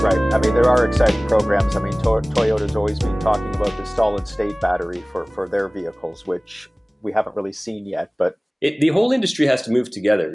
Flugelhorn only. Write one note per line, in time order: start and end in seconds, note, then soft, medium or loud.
0.00 0.13 C#5 medium
0.13 0.40 C5 medium
0.40 0.46 C5 medium
0.44 0.71 C#5 medium
0.71 0.78 C#5 medium
0.77 1.10 D5 medium
1.09 1.43 B4 medium
1.42 2.06 C#5 medium
3.03 4.27 F#4 loud
4.33 4.92 C#5 loud
4.98 5.26 A#4 loud
5.30 7.83 B4 loud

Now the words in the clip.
Right. I mean, there are exciting programs. I mean, to- Toyota's always been talking about this solid state battery for for their vehicles, which we haven't really seen yet. But it, the whole industry has to move together.